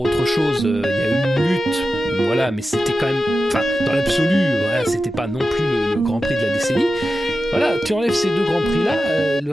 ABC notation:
X:1
M:5/8
L:1/16
Q:1/4=112
K:Db
V:1 name="Lead electric guitar"
A4 z2 d3 c | B8 z2 | A6 d4 | d6 z4 |
A4 z2 d3 c | B8 z2 | A6 d4 |]
V:2 name="Nylon-string guitar"
F4 B,2 E2 D2 | F2 D2 E2 F2 E2 | F4 B,2 E2 D2 | F2 D2 E2 F2 E2 |
F4 B,2 E2 D2 | F2 D2 E2 F2 E2 | F4 B,2 E2 D2 |]